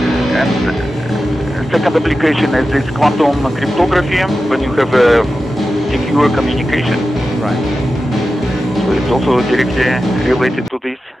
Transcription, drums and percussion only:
0.14 kick loud
0.14 crash medium
0.30 crash medium
0.45 snare loud
0.45 crash medium
0.61 kick medium
0.61 crash medium
0.77 kick loud
0.77 open hi-hat medium
0.93 open hi-hat medium
1.09 snare loud
1.09 open hi-hat medium
1.25 kick medium
1.25 open hi-hat medium
1.33 kick medium
1.41 kick medium
1.41 open hi-hat medium
1.57 kick medium
1.57 open hi-hat soft
1.73 snare loud
1.73 open hi-hat medium
1.90 open hi-hat medium
2.05 kick loud
2.05 open hi-hat medium
2.22 open hi-hat medium
2.38 snare loud
2.38 open hi-hat medium
2.54 kick loud
2.54 open hi-hat medium
2.61 kick medium
2.70 kick loud
2.70 open hi-hat medium
2.86 kick medium
2.86 open hi-hat medium
3.02 snare loud
3.02 open hi-hat medium
3.18 open hi-hat medium
3.33 kick loud
3.33 open hi-hat medium
3.50 open hi-hat medium
3.65 snare loud
3.65 open hi-hat medium
3.81 kick medium
3.81 open hi-hat medium
3.89 kick medium
3.96 kick loud
3.96 open hi-hat medium
4.12 kick medium
4.12 open hi-hat soft
4.28 snare loud
4.28 open hi-hat medium
4.44 open hi-hat medium
4.60 kick loud
4.60 open hi-hat medium
4.76 open hi-hat medium
4.92 snare loud
4.92 open hi-hat medium
5.08 kick medium
5.08 open hi-hat medium
5.16 kick medium
5.24 kick loud
5.24 open hi-hat medium
5.40 kick medium
5.40 open hi-hat medium
5.57 snare loud
5.57 open hi-hat medium
5.74 snare medium
5.89 kick loud
5.89 open hi-hat medium
6.05 open hi-hat medium
6.22 snare loud
6.22 open hi-hat medium
6.37 kick loud
6.37 open hi-hat medium
6.45 kick medium
6.53 kick loud
6.53 open hi-hat medium
6.69 kick medium
6.69 open hi-hat medium
6.86 snare loud
6.86 open hi-hat medium
7.01 open hi-hat medium
7.16 kick loud
7.16 open hi-hat medium
7.32 open hi-hat medium
7.48 snare medium
7.48 open hi-hat medium
7.63 kick loud
7.63 open hi-hat medium
7.72 kick medium
7.80 kick medium
7.80 open hi-hat medium
7.95 kick medium
7.95 open hi-hat medium
8.12 snare loud
8.12 open hi-hat medium
8.28 open hi-hat medium
8.42 kick loud
8.42 open hi-hat medium
8.59 open hi-hat medium
8.75 snare loud
8.75 open hi-hat medium
8.90 kick loud
8.90 open hi-hat medium
8.98 kick medium
9.05 kick medium
9.05 open hi-hat medium
9.22 kick medium
9.22 open hi-hat medium
9.38 snare loud
9.38 open hi-hat medium
9.54 open hi-hat medium
9.70 kick loud
9.70 open hi-hat medium
9.86 open hi-hat medium
10.02 snare loud
10.02 open hi-hat medium
10.18 kick medium
10.18 open hi-hat medium
10.26 kick medium

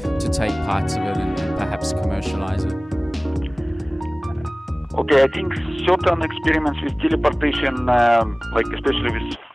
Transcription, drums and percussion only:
0.05 kick loud
0.05 closed hi-hat medium
0.16 mid tom medium
0.27 kick loud
0.27 closed hi-hat medium
0.49 snare loud
0.49 closed hi-hat medium
0.71 closed hi-hat medium
0.71 mid tom loud
0.71 cowbell medium
0.82 mid tom loud
0.93 closed hi-hat medium
1.15 kick medium
1.15 closed hi-hat medium
1.37 snare loud
1.37 closed hi-hat medium
1.59 closed hi-hat medium
1.81 closed hi-hat medium
1.92 mid tom medium
2.03 kick loud
2.03 closed hi-hat medium
2.25 snare loud
2.25 closed hi-hat medium
2.48 closed hi-hat medium
2.48 mid tom medium
2.59 mid tom loud
2.70 closed hi-hat medium
2.91 kick loud
2.91 closed hi-hat medium
3.14 snare loud
3.14 closed hi-hat medium
3.36 kick loud
3.36 closed hi-hat medium
3.58 kick loud
3.58 closed hi-hat medium
3.69 mid tom medium
3.80 kick medium
3.80 closed hi-hat medium
4.02 closed hi-hat medium
4.24 closed hi-hat medium
4.24 mid tom medium
4.35 mid tom medium
4.46 closed hi-hat medium
4.68 kick medium
4.68 closed hi-hat medium
4.90 closed hi-hat medium
5.12 closed hi-hat medium
5.34 closed hi-hat medium
5.45 mid tom medium
5.56 kick medium
5.56 closed hi-hat medium
5.79 closed hi-hat medium
6.01 closed hi-hat medium
6.01 mid tom medium
6.12 mid tom medium
6.23 closed hi-hat medium
6.44 kick medium
6.44 closed hi-hat medium
6.67 closed hi-hat medium
6.89 kick medium
6.89 closed hi-hat medium
7.11 kick loud
7.11 closed hi-hat medium
7.22 mid tom medium
7.33 kick loud
7.33 closed hi-hat medium
7.55 closed hi-hat medium
7.77 closed hi-hat medium
7.77 mid tom medium
7.88 mid tom medium
7.99 closed hi-hat medium
8.21 kick medium
8.21 closed hi-hat medium
8.43 closed hi-hat medium
8.65 closed hi-hat medium
8.87 closed hi-hat medium
8.98 mid tom medium
9.09 kick medium
9.09 closed hi-hat medium
9.31 snare loud
9.31 closed hi-hat medium

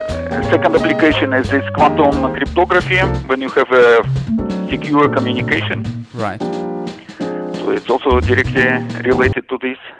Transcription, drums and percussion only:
0.08 kick soft
0.08 snare medium
0.08 hi-hat pedal medium
0.31 snare soft
0.43 brush sweep medium
0.43 kick soft
0.43 snare medium
0.77 kick soft
0.77 snare medium
0.77 hi-hat pedal medium
0.99 snare soft
1.10 brush sweep soft
1.10 kick soft
1.10 snare soft
1.44 kick soft
1.44 snare medium
1.44 hi-hat pedal medium
1.78 brush sweep medium
1.78 kick soft
1.78 snare soft
2.11 kick soft
2.11 snare medium
2.11 hi-hat pedal medium
2.46 brush sweep soft
2.46 kick soft
2.46 snare soft
2.79 kick soft
2.79 snare medium
2.79 hi-hat pedal medium
3.02 snare soft
3.14 brush sweep soft
3.14 snare soft
3.48 snare medium
3.81 brush sweep medium
3.81 snare soft
4.15 snare medium
4.49 brush sweep medium
4.49 snare soft
4.84 snare medium
5.17 brush sweep medium
5.17 snare soft
5.51 snare medium
5.84 brush sweep soft
5.84 snare soft
6.19 snare medium
6.40 snare soft
6.52 brush sweep soft
6.52 snare soft
6.87 snare medium
7.09 snare soft
7.20 brush sweep soft
7.20 snare soft
7.54 snare medium
7.76 snare soft
7.88 brush sweep medium
7.88 snare soft
8.22 snare medium
8.44 snare soft
8.56 brush sweep soft
8.56 snare soft
8.89 snare medium
9.11 snare soft
9.23 brush sweep soft
9.23 snare soft

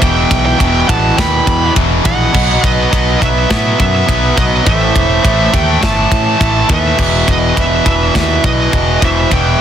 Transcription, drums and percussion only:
0.02 kick medium
0.02 ride loud
0.31 kick medium
0.31 ride medium
0.60 kick medium
0.60 ride loud
0.89 kick medium
0.89 ride medium
1.18 kick medium
1.18 snare loud
1.18 ride loud
1.47 kick medium
1.47 ride medium
1.76 kick medium
1.76 ride loud
2.05 kick medium
2.05 ride medium
2.34 kick medium
2.34 crash loud
2.64 kick medium
2.64 ride medium
2.93 kick medium
2.93 ride loud
3.22 kick medium
3.22 ride medium
3.50 kick medium
3.50 snare loud
3.50 ride loud
3.80 kick medium
3.80 ride medium
4.09 kick medium
4.09 ride loud
4.38 kick medium
4.38 ride medium
4.66 kick medium
4.66 ride loud
4.96 kick medium
4.96 ride medium
5.25 kick medium
5.25 ride loud
5.54 kick medium
5.54 ride medium
5.83 kick medium
5.83 snare loud
5.83 ride loud
6.12 kick medium
6.12 ride medium
6.41 kick medium
6.41 ride loud
6.69 kick medium
6.69 ride medium
6.99 kick medium
6.99 crash loud
7.28 kick medium
7.28 ride medium
7.57 kick medium
7.57 ride loud
7.86 kick loud
7.86 ride medium
8.15 kick medium
8.15 snare loud
8.15 ride loud
8.44 kick medium
8.44 ride medium
8.73 kick medium
8.73 ride loud
9.02 kick medium
9.02 ride medium
9.31 kick medium
9.31 ride loud

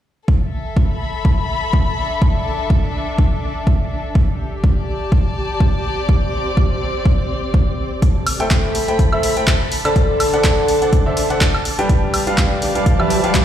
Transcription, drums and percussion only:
0.28 kick loud
0.77 kick loud
1.25 kick loud
1.73 kick loud
2.22 kick loud
2.70 kick loud
3.18 kick loud
3.67 kick loud
4.15 kick loud
4.64 kick loud
5.12 kick loud
5.60 kick loud
6.09 kick loud
6.57 kick loud
7.06 kick loud
7.54 kick loud
8.02 kick loud
8.02 closed hi-hat medium
8.27 open hi-hat loud
8.27 high woodblock medium
8.40 closed hi-hat soft
8.51 kick loud
8.51 clap loud
8.51 closed hi-hat medium
8.75 open hi-hat loud
8.88 closed hi-hat soft
8.99 kick loud
8.99 closed hi-hat medium
9.13 high woodblock medium
9.23 open hi-hat loud
9.37 closed hi-hat soft
9.47 kick loud
9.47 clap loud
9.47 closed hi-hat medium
9.72 open hi-hat loud
9.85 closed hi-hat soft
9.85 high woodblock medium
9.96 kick loud
9.96 closed hi-hat medium
10.20 open hi-hat loud
10.20 high woodblock medium
10.33 closed hi-hat soft
10.44 kick medium
10.44 clap loud
10.44 closed hi-hat medium
10.68 open hi-hat loud
10.82 closed hi-hat soft
10.93 kick loud
10.93 closed hi-hat medium
11.17 open hi-hat loud
11.30 closed hi-hat soft
11.41 kick loud
11.41 clap loud
11.41 closed hi-hat medium
11.55 high woodblock medium
11.65 open hi-hat loud
11.79 closed hi-hat medium
11.89 kick loud
11.89 closed hi-hat medium
12.14 open hi-hat loud
12.14 high woodblock medium
12.27 closed hi-hat medium
12.38 kick medium
12.38 clap loud
12.38 closed hi-hat medium
12.62 open hi-hat loud
12.75 closed hi-hat medium
12.86 kick loud
12.86 closed hi-hat medium
13.00 high woodblock medium
13.10 open hi-hat medium
13.24 closed hi-hat medium
13.34 kick loud
13.34 clap loud
13.34 closed hi-hat medium

